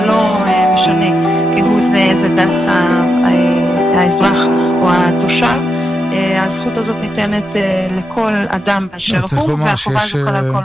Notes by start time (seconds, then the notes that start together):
Already playing: F#3 A3 B3 F#4 A4 D5
0.08 D4
0.47 F#4
0.85 E3 E4 G4
1.25 G4
1.66 B3
2.06 E3
2.49 D4
2.90 B3
3.33 D4
3.77 G4
4.21 E3 B3 D4 E4 G4 D5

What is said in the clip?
לא משנה כהוא זה איזה דת האזרח או התושב. Uh, הזכות הזאת ניתנת uh, לכל אדם באשר צריך הוא, והחובה הזו חלה על אה, כל